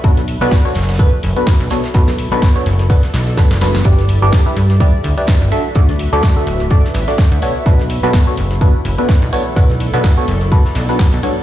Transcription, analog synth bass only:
X:1
M:4/4
L:1/16
Q:"Swing 16ths" 1/4=126
K:Bm
V:1 name="Analog synth bass" clef=bass
B,,,3 B,,, z2 F,,,3 z F,,, z2 B,,, z2 | B,,,3 B,,, z2 F,,,3 z B,,,3 F,,,3 | G,,,3 G,,, z2 G,,3 z D,, z2 G,,, z2 | D,,3 D,, z2 D,,,3 z A,,, z2 D,, z2 |
B,,,3 B,,, z2 F,,,3 z F,,, z2 B,,, z2 | B,,,3 B,,, z2 F,,,3 z B,,,3 B,,, z2 |]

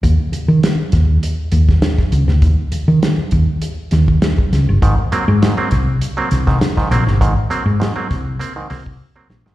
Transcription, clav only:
X:1
M:4/4
L:1/16
Q:1/4=100
K:Ablyd
V:1 name="Clav"
z16 | z16 | [A,,E,] [B,C] [_G,B,C] z [A,,E,] [G,B,C] [B,C] z2 [G,B,C] z [A,,E,] [B,C] [A,,E,] [G,B,C] z | [A,,E,] [B,C] [_G,B,C] z [A,,E,] [G,B,C] [B,C] z [B,C] [A,,E,] [B,C] z2 [G,B,C] z [A,,E,] |]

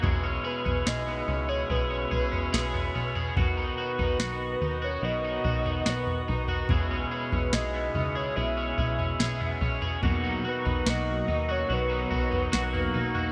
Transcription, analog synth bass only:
X:1
M:4/4
L:1/16
Q:1/4=72
K:B
V:1 name="Analog synth bass" clef=bass
B,,,2 z B,,, B,,,2 C,,2 B,,,2 B,,,2 B,,,2 B,,,2 | B,,,2 z B,,, B,,,2 D,,2 B,,,2 B,,,2 B,,,2 B,,,2 | B,,,2 z B,,, B,,,2 C,,2 B,,,2 B,,,2 B,,,2 B,,,2 | B,,,2 z B,,, B,,,2 D,,2 B,,,2 B,,,2 B,,,2 B,,,2 |]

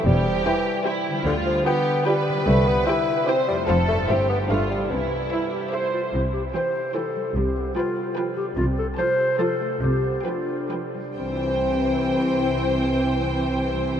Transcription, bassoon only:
X:1
M:3/4
L:1/8
Q:1/4=147
K:C
V:1 name="Bassoon" clef=bass
G,2 E,2 z2 | D, F, B,2 G,2 | A, B, E2 C G, | F, A, C B, A, G, |
E,4 z2 | z6 | z6 | z6 |
z6 | z6 | z6 |]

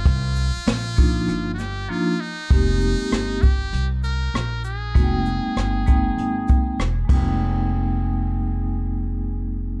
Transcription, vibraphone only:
X:1
M:4/4
L:1/8
Q:"Swing 16ths" 1/4=98
K:Fm
V:1 name="Vibraphone"
z3 [F,B,=DEF] z2 [F,B,DEF] z | [A,B,CEG]3 z4 z | [A,B,CE_G=g]3 [A,B,CEg]3 z [A,B,CEg]- | [A,B,CEg]8 |]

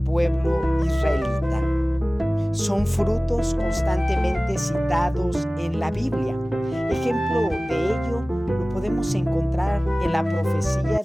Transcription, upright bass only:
X:1
M:4/4
L:1/8
Q:1/4=153
K:C
V:1 name="Upright bass" clef=bass
C,,3 C,,3 C,,2- | C,,3 ^G,,,3 F,,,2- | F,,,3 C,,3 B,,,2- | B,,,3 E,,3 A,,,2- |
A,,,3 E,,3 D,,2- | D,,3 G,,,3 C,,2- | C,,3 G,,3 C,,2 |]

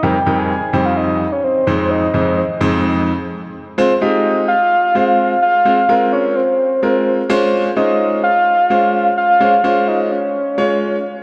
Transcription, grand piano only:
X:1
M:4/4
L:1/16
Q:1/4=128
K:Fm
V:1 name="Grand piano"
[F,,G,CEB] z [F,,G,CEB]2 z2 [F,,G,CEc]4 z4 [F,,A,CEc]2- | [F,,A,CEc]2 [F,,A,CEc]2 z2 [F,,A,CEc]4 z6 | [A,CFc] z [A,CFG]4 z4 [A,CFc]4 z2 | [A,CFc] z [A,CFB]4 z4 [A,CFB]4 [A,DFc]2- |
[A,DFc]2 [A,DFc]4 z4 [A,DFc]4 z2 | [A,DFc] z [A,DFc]4 z4 [A,DFd]4 z2 |]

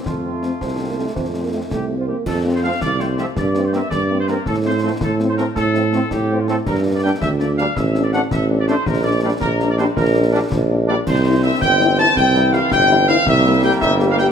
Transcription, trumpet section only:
X:1
M:6/8
L:1/16
Q:3/8=109
K:F
V:1 name="Trumpet section"
F12- | F6 G3 F G2 | A3 c f2 d2 c2 e2 | d3 c e2 d3 c B2 |
A2 c2 c2 A3 c B2 | A6 G3 F A2 | B3 d g2 e2 d2 f2 | e3 d _g2 e3 d c2 |
B2 d2 d2 B3 d c2 | B6 z4 d2 | c4 e2 g4 a2 | g4 f2 g4 f2 |
e4 g2 e3 f g2 |]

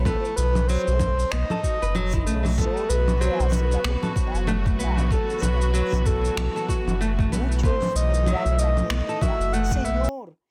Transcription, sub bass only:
X:1
M:4/4
L:1/16
Q:"Swing 16ths" 1/4=95
K:none
V:1 name="Sub bass" clef=bass
z2 B,,,2 z B,,,2 z B,,, z2 ^F,,,3 B,,,2 | z2 B,,,2 z B,,,2 z B,,, z2 ^F,,,3 B,,,2 | z2 B,,,2 z B,,,2 z B,,, z2 ^F,,,3 B,,,2 | z2 B,,,2 z B,,,2 z B,,, z2 ^F,,,3 B,,,2 |]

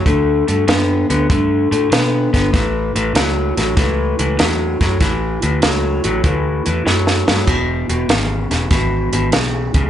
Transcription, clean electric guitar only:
X:1
M:4/4
L:1/8
Q:"Swing" 1/4=97
K:A
V:1 name="Clean electric guitar" clef=bass
[D,A,] [D,A,] [D,B,] [D,B,] [D,A,] [D,A,] [D,B,] [D,B,] | [A,,E,] [A,,E,] [A,,F,] [A,,F,] [A,,E,] [A,,E,] [A,,F,] [A,,F,] | [A,,E,] [A,,E,] [A,,F,] [A,,F,] [A,,E,] [A,,E,] [A,,F,] [A,,F,] | [E,,B,,] [E,,B,,] [E,,C,] [E,,C,] [E,,B,,] [E,,B,,] [E,,C,] [E,,C,] |]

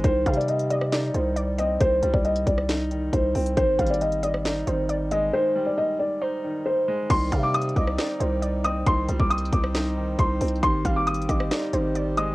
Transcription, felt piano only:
X:1
M:4/4
L:1/16
Q:1/4=136
K:Cm
V:1 name="Felt piano"
c3 d e2 d8 e2 | c3 d e2 d6 c4 | c3 d e2 d8 e2 | c3 d e2 d6 c4 |
c'3 d' e'2 d'8 e'2 | c'3 d' e'2 d'6 c'4 | c'3 d' e'2 d'8 e'2 |]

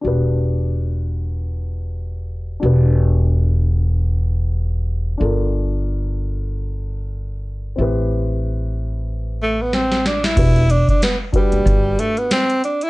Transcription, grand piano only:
X:1
M:4/4
L:1/8
Q:"Swing 16ths" 1/4=93
K:Em
V:1 name="Grand piano"
[DFGB]8 | [DFGB]8 | [D=FA_B]8 | [CEGB]8 |
[DFGB] z2 [DFGB]3 z2 |]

